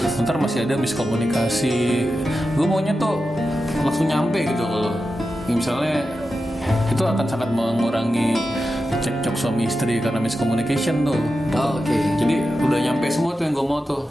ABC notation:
X:1
M:6/8
L:1/16
Q:3/8=54
K:Aphr
V:1 name="Steel-string acoustic guitar"
[_D,F]2 _A,2 _E F B, C E F C2 | [_E,D]2 G,2 D2 B,2 D2 B,2 | [F,E]2 A,2 E2 C2 E2 C2 | [A,,E]2 G,2 E2 C2 D E C2 |
[_D,F]2 _A,2 F2 C2 F2 C2 | [_E,D]2 G,2 D2 B,2 D2 B,2 |]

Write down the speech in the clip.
ntar masih ada miskomunikasi gue maunya tuh langsung nyampe gitu kalau misalnya itu akan sangat mengurangi cekcok suami istri karena miscommunication tuh. Oh, oke. jadi udah nyampe semua tuh yang gue mau tuh.